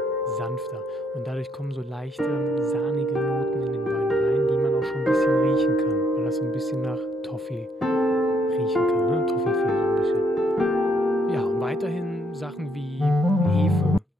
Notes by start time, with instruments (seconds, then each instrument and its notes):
Already playing: harp G4 A4 C5
2.19 harp D4 A#4
3.15 harp G4
3.86 harp G4
4.10 harp A#4
4.82 harp A#4
5.06 harp D#4 C5
7.81 harp C4 A4
8.75 harp F4
9.46 harp G4
9.68 harp A4
10.37 harp A4
10.57 harp A#3 G4
12.99 bass clarinet D3
13.23 bass clarinet F3
13.29 bass clarinet G3
13.37 bass clarinet F3
13.45 harp G2
13.68 bass clarinet D3
13.93 harp D3, bass clarinet G3